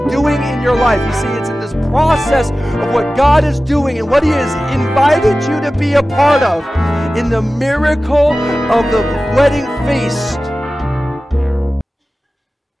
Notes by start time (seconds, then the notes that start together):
Already playing: D2 B4
0.05 C3 A3 D4 G4 B4
0.20 C2 C3 E3 G3 A3 C4 D4 A4
0.24 E3 A3 D4 E4 G4 D5
0.70 G1 C3 E3 A3 D4 E4 G4
0.74 E4 A4 D5 G5
1.06 E3 A3 C4 D4 E4 G4 A4 D5 G5
1.21 A1 C3 E3 A3
1.25 D4
1.71 F1 C3 E3 A3 D4
2.09 A2 E3 A3 G4 D5 E5 A5
2.22 G1 G2 F3 A#3 D4 F4
2.26 D4 G4 A#4 F5
2.57 A#3 D4 F4 G4 A#4 F5
2.72 A#1 G2 F3 A#3 D4 G4
3.22 C2 C3 E3 A#3 D4
3.73 E2 C3 E3 A#3 D4
4.07 F3 C4 D4 A4
4.23 F2 E3 A3 C4 F4 A4
4.27 E5
4.40 E2
4.56 C2 F3 C4 E4 A4
4.73 F2 G2 E3 A3 C4 E4 G4 A4 C5 G5
5.10 C4 F4 G4 C5 E5 G5
5.24 F2 A2 E3 A3 C4
5.74 F2 G2 E3 A3 C4
6.09 A3 C4 E4 F4 A4 F5
6.25 F#2 C#3 E3 F#3 G#3 A3 E4 A4 C#5 G#5
6.29 G#4
6.59 F#3 A3 C#4 E4 F#4, muted upright bass stroke
6.64 C#4 G#4 A4 E5
6.75 E2 F#3 A3 E4 G#4
7.25 B1 B2 A3 C#4 D#4
7.76 C#2 B2 A3 C#4 D#4
8.27 E1 D#3 E3 G#3 B3 D#4 G#4 D#5 E5 B5
8.60 E3 B3 D#4 G#4
8.76 F#1 E3 G#3 A#3 B3 D#4 B4 D#5
8.81 F#4 A#5
9.11 B2 E3 G#3 E4 B4 D#5 G#5
9.27 G#1 E3 G#3 B3 D#4
9.60 D#3 G#3 B3 G#4 D#5 E5 B5, muted upright bass stroke
9.76 B1 E3 G#3 A#3 B3
9.80 D#4 F#4 B4 D#5 A#5
10.10 B2 D#3 G#3 E4
10.14 B4 D#5 G#5
10.28 D2 D3 A3 C4 D4 F4 A4 C5 F5
10.32 A4
10.61 F3 C4 D4 A4
10.79 C2 D3 C4 F4 A4
11.13 muted upright bass stroke
11.31 C#2 C#3 B3 F4 A#4